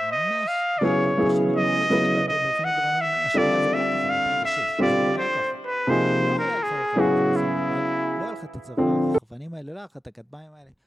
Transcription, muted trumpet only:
Already playing: E5
0.12 D#5
0.48 F5
0.78 D5
0.84 C#5
1.56 D#5
2.29 D#5
2.65 F#5
3.01 E5
3.38 D5
3.74 E5
4.10 F5
4.45 E5
4.82 D5
5.18 C5
5.66 B4
5.90 C5
6.39 A#4
6.63 G#4
7.00 F#4
7.36 E4

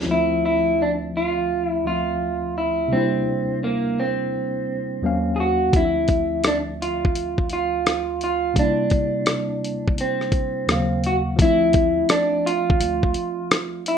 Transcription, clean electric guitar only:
0.11 E4
0.46 E4
0.82 D4
1.17 F4
1.67 E4
1.87 F4
2.58 E4
2.93 C4
3.64 A#3
4.00 C4
5.36 G#4
5.40 F#4
5.76 E4
6.47 D4
6.82 F4
7.53 F4
8.24 F4
8.59 D4
10.01 C4
11.06 F#4
11.42 E4
12.11 D4
12.46 F4
13.88 E4

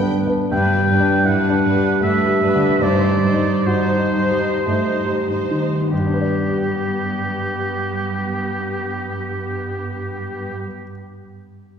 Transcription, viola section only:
Already playing: B3 B4
0.52 D4 B4
0.89 D4 B4
1.27 D4 B4
1.65 D4 B4
2.03 D4 B4
2.43 D4 B4
2.83 D#4 C5
3.24 D#4 C5
3.67 D#4 C5
4.15 D#4 C5
4.68 D#4 C5
5.29 D#4 C5
5.91 B3 G4

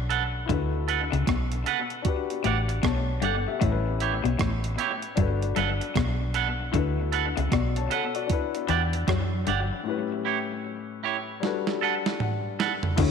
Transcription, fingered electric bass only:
Already playing: B1
0.49 D2
1.13 C#2
1.28 B1
2.45 A1
2.83 B1
3.22 G1
3.62 A1
4.25 B1
4.40 A1
5.18 G1
5.57 G1
5.96 B1
6.74 D2
7.38 C#2
7.52 B1
8.69 E2
9.08 F#2
9.48 G1
12.98 D2

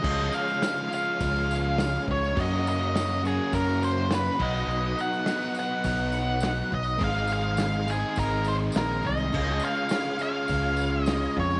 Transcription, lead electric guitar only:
Already playing: D#5
0.34 F5
0.94 F5
2.11 C#5
2.40 D#5
2.69 D#5
3.27 G#4
3.55 A#4
3.85 C5
4.15 B4
4.42 D#5
5.01 F#5
5.59 F#5
6.74 D#5
7.04 F5
7.33 F5
7.91 G#4
8.19 A#4
8.48 C5
8.77 A#4
9.07 D#5
9.65 F5
10.23 F5
11.05 D#5
11.40 C#5

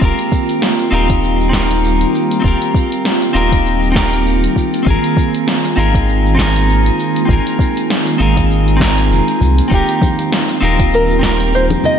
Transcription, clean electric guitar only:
Already playing: C4
0.01 F4 G4 A#4
0.91 C4 D#4 F4 G4 A#4
1.49 C4 D#4 F4
1.55 G4 A#4
2.40 C4 D#4 F4
2.46 G4 A#4
3.33 C4 D#4 F4 G4 A#4
3.92 C4 D#4 F4
3.97 G4 A#4
4.83 C4 F4
4.88 G#4 A#4
5.76 C4 D#4 F4 G#4 A#4
6.35 C4 D#4 F4
6.40 G#4 A#4
7.25 C4 D#4 F4
7.31 G#4 A#4
8.18 C4 D#4 F4 G#4 A#4
8.77 C4 D#4 F4
8.82 G#4 A#4
9.68 C4 D#4 F4
9.74 G4 A#4
10.61 C4 D#4 F4 G4 A#4
11.19 C4 D#4 F4
11.25 G4 A#4

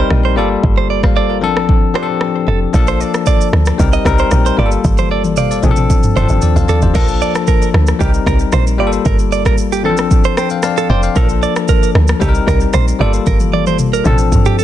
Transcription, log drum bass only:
0.11 A#1
0.37 G1
0.63 G1
1.42 A1
2.48 F1
2.74 A#1
3.53 D2
3.79 C2
4.05 C2
4.32 A#1
4.58 G1
4.84 G1
5.63 A1
6.16 F1
6.30 G1
6.56 A1
6.82 F1
6.95 A#1
7.74 D2
8.01 C2
8.26 C2
8.53 A#1
8.79 G1
9.06 G1
9.85 A1
10.90 F1
11.16 A#1
11.95 D2
12.21 C2
12.47 C2
12.74 A#1
13.00 G1
13.27 G1
14.06 A1

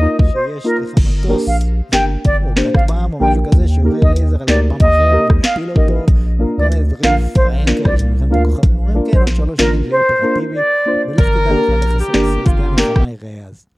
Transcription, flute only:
Already playing: D#5
0.34 C5
0.65 A#4
1.47 F5
1.93 G5
2.25 D5
2.75 F5
3.20 G5
4.02 D#5
4.48 D5
4.80 D#5
5.44 F5
5.76 D#5
6.58 D5
7.03 F5
7.35 C5
7.85 D5
8.31 F5
9.13 C5
9.59 A#4
9.91 C5
10.55 D5

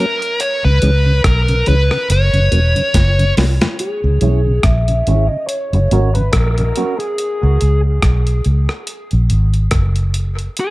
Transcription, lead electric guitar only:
0.00 A#4
0.41 C#5
0.64 B4
1.26 A#4
1.68 B4
2.12 C#5
3.80 G#4
4.64 E5
5.29 D#5
5.47 C#5
6.15 B4
6.33 A#4
6.99 G#4
10.60 G#4

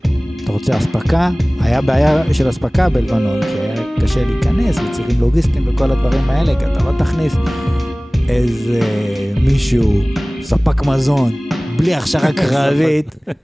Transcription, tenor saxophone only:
3.08 C4
3.77 D#4
4.10 G4
4.63 D#4
4.78 F4
5.78 A#3
6.46 C#4
6.80 F4
7.34 A#3

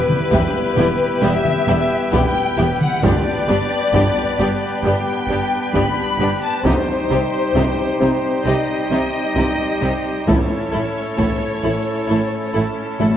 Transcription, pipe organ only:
Already playing: E4 G4 B4 G5
3.03 D4 G4 B4 G5
6.65 D#4 G4 C5 G5
10.28 C#4 E4 A4 A5

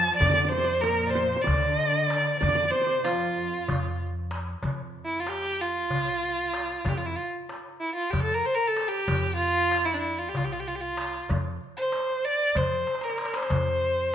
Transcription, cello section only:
Already playing: F3
0.21 D3
0.51 C3
0.75 C3
0.82 A#2
1.46 D3
2.40 D3
2.70 C3
3.04 F2

